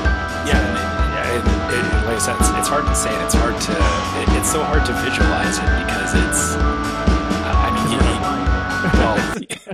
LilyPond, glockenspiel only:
\new Staff \with { instrumentName = "Glockenspiel" } { \time 4/4 \key fis \phrygian \tempo 4 = 128 g'''4 g'''8 e'''8 e'''4. fis'''8~ | fis'''8 cis'''8 e'''8 d'''2 r8 | cis'''4. e'''8 fis'''8 fis'''8 g'''8 a'''8 | g'''8 fis'''8 fis'''8 e'''8 d'''4 r4 |
cis'''4. e'''8 fis'''8 fis'''4 a'''8 | }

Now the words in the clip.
Yeah, So- and it, and it, like I said, it's it's hard to say, and it's hard to it, it's so hard to visualize it because it's. I mean, Because we're not blind. well,